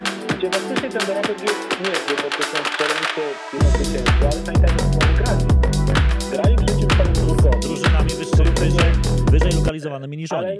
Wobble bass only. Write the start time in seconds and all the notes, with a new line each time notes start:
1.48 E1
1.95 F#1
2.33 E1
2.90 G1
3.61 E1
4.22 E1
4.55 E1
4.79 F#1
5.02 E1
5.50 E1
5.63 G1
6.58 E1
6.68 F#1
6.91 E1
7.38 E1
8.00 E1
8.33 E1
8.57 F#1
9.27 E1
9.41 G1